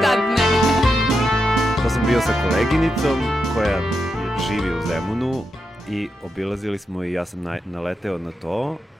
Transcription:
Already playing: horn section G3 E4 G4
0.37 fingered electric bass F1, horn section A3 F4 A4, crash
0.62 clean electric guitar A3 C4 E4 A4, closed hi-hat
0.83 fingered electric bass A1, horn section C4 A4 C5, kick, cross-stick
1.09 fingered electric bass A#1, clean electric guitar A3 C4 E4 A4, horn section A3 F4 A4, closed hi-hat
1.31 fingered electric bass A1
1.56 clean electric guitar A3 C4 E4 A4, closed hi-hat
1.77 fingered electric bass C2, horn section F3 C4 F4, kick, cross-stick
2.03 horn section E3 C4 E4, clean electric guitar A3 C4 E4 A4, open hi-hat
2.25 fingered electric bass D2, horn section F3 D4 F4, hi-hat pedal
2.50 horn section G3 E4 G4, clean electric guitar A3 C4 F4 A4, closed hi-hat
2.71 fingered electric bass A1, horn section F3 D4 F4, kick, cross-stick
2.96 fingered electric bass C2, horn section G3 E4 G4, clean electric guitar A3 C4 F4 A4, closed hi-hat
3.09 cross-stick
3.19 fingered electric bass D2, horn section A3 F4 A4
3.43 clean electric guitar A3 C4 F4 A4, closed hi-hat
3.65 fingered electric bass F2, horn section G3 D4 G4, kick, cross-stick
3.91 clean electric guitar A3 C4 F4 A4, closed hi-hat
4.13 fingered electric bass A#1, horn section A3 F4 A4
4.38 clean electric guitar F3 A#3 D4 A4, cross-stick, closed hi-hat
4.59 fingered electric bass A1, horn section A#3 F4 A#4, kick, cross-stick
4.84 fingered electric bass G1, clean electric guitar F3 A#3 D4 A4, horn section A3 F4 A4, closed hi-hat
5.07 fingered electric bass F1
5.32 clean electric guitar F3 A#3 D4 A4, closed hi-hat
5.53 fingered electric bass A#1, horn section F3 D4 F4, kick, cross-stick
5.79 clean electric guitar F3 A#3 D4 A4, horn section G3 E4 G4, closed hi-hat
6.02 fingered electric bass C2
6.26 clean electric guitar G3 C4 E4 A#4, closed hi-hat
6.47 fingered electric bass A#1, kick, cross-stick
6.74 fingered electric bass A1, clean electric guitar G3 C4 E4 A#4, closed hi-hat
6.96 fingered electric bass G1
7.20 clean electric guitar G3 C4 E4 A#4, closed hi-hat
7.42 fingered electric bass A#1, kick, snare
7.58 mid tom
7.67 clean electric guitar G3 C4 E4 A#4
7.73 floor tom

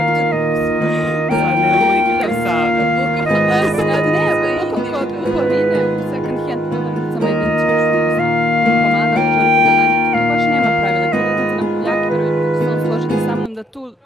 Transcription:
Already playing: steel-string acoustic guitar D#2 D#3 A#3 A#4, harmonium D#3 A#3 F4 A#4, clarinet F5
0.08 steel-string acoustic guitar F4
0.32 steel-string acoustic guitar A#2, clarinet D#5
0.80 steel-string acoustic guitar D#3 A#3
1.07 steel-string acoustic guitar F4
1.29 steel-string acoustic guitar D#2 A#3 F4 A#4, clarinet G5
1.57 steel-string acoustic guitar F4
1.80 steel-string acoustic guitar D#3 A#4
2.06 steel-string acoustic guitar F4
2.23 clarinet D#5
2.28 steel-string acoustic guitar A#2, clarinet F5
2.79 steel-string acoustic guitar D#3 A#3
3.06 steel-string acoustic guitar F4
3.26 steel-string acoustic guitar G#2 B3, harmonium B4, clarinet D#5
3.30 harmonium G#3, steel-string acoustic guitar F4 G#4
3.54 steel-string acoustic guitar F4
3.74 clarinet D#5
3.78 steel-string acoustic guitar D#3 G#4
4.03 steel-string acoustic guitar F4
4.27 steel-string acoustic guitar D#3
4.76 steel-string acoustic guitar D#3 B3
5.01 steel-string acoustic guitar F4
5.22 steel-string acoustic guitar G#2 B3 F4, clarinet B4
5.27 steel-string acoustic guitar G#4
5.50 steel-string acoustic guitar F4
5.74 steel-string acoustic guitar D#3 G#4
5.98 steel-string acoustic guitar F4
6.24 steel-string acoustic guitar D#3
6.71 steel-string acoustic guitar D#3 B3
6.96 steel-string acoustic guitar F4
7.18 steel-string acoustic guitar D#2 A#3 F4 A#4, harmonium D#3 A#3 A#4
7.23 clarinet D#5
7.45 steel-string acoustic guitar F4
7.68 steel-string acoustic guitar D#3 A#4
7.93 steel-string acoustic guitar F4
8.16 steel-string acoustic guitar A#2, clarinet F5
8.65 steel-string acoustic guitar D#3 A#3
9.15 steel-string acoustic guitar D#2 A#3 F4 A#4, clarinet G5
9.41 steel-string acoustic guitar F4
9.65 steel-string acoustic guitar D#3 A#4
9.89 steel-string acoustic guitar F4
10.14 steel-string acoustic guitar A#2, clarinet F5
10.63 steel-string acoustic guitar D#3 A#3
10.88 steel-string acoustic guitar F4
11.12 steel-string acoustic guitar G#2 B3 F4 G#4, harmonium G#3 B4, clarinet D#5
11.38 steel-string acoustic guitar F4
11.61 steel-string acoustic guitar D#3 G#4
11.85 steel-string acoustic guitar F4, clarinet D#5
12.10 steel-string acoustic guitar D#3, clarinet B4
12.60 steel-string acoustic guitar D#3 B3
12.84 steel-string acoustic guitar F4
13.07 steel-string acoustic guitar G#2 B3 F4 G#4, harmonium D#4
13.35 steel-string acoustic guitar F4

